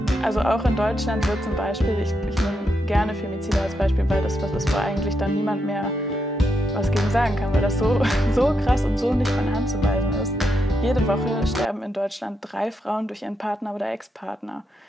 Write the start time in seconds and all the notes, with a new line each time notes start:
Already playing: C2
0.08 A3 C4 F#4 C5, kick, clap
0.36 D2 C4 F#4 C5
0.65 D3 A3 C4 F#4 C5, kick
1.08 C4 A4
1.21 D2 A3 C4 F#4 C5, kick, clap
1.36 C4 A4
1.51 D2 C4 F#4 C5
1.80 E2 E3 G3 E4 G4 B4, kick
2.23 D2
2.37 G3 E4 G4 B4, kick, clap
2.67 E2 E4 G4 B4
2.94 E3 G3 E4 G4 B4, kick
3.51 E2 G3 E4 G4 B4, kick, clap
3.81 C2 E4 G4 B4
4.10 D2 D3 G3 D4 G4 A4, kick
4.39 tambourine
4.53 C2
4.68 G3 D4 G4 A4, kick, clap
4.97 D2 D4 G4 A4, tambourine
5.25 D3 G3 D4 G4 A4
5.82 G3 D4 G4 A4
6.10 D4 G4 A4
6.39 G1 G3 B3 D4 G4 B4, kick, crash
6.69 tambourine
6.84 G1
6.96 G3 D4 G4 B4, clap
7.25 tambourine
7.53 A1 G3 D4 G4 B4, kick
7.83 G1, tambourine
8.10 F#1 G3 D4 G4 B4, clap
8.41 F#1, tambourine
8.68 G1 G3 D4 G4 B4, kick
8.98 tambourine
9.12 G1
9.24 G3 D4 G4 B4, clap
9.55 tambourine
9.82 A1 G3 D4 G4 B4, kick
10.12 G1, tambourine
10.40 F#1 G3 D4 G4 B4, clap
10.68 C2 D4 G4 B4, tambourine
10.97 D2 D3 A3 D4 E4 F#4 A4, kick
11.27 tambourine
11.42 D2
11.54 A3 E4 F#4 A4, clap